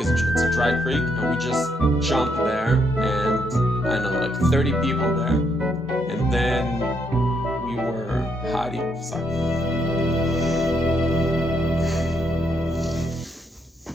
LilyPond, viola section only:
\new Staff \with { instrumentName = "Viola section" } { \time 6/8 \key e \minor \tempo 4. = 67 b'8 a'8 g'8 b'4. | b'4. a'4. | fis'4. g'4. | b'8 a'8 b'8 c''4. |
g'4. dis''8. r8. | g'2.~ | g'2. | }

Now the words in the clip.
It's, it's a dry creek, and we just jumped there, and I know like 30 people there, and then we were hiding. Sorry.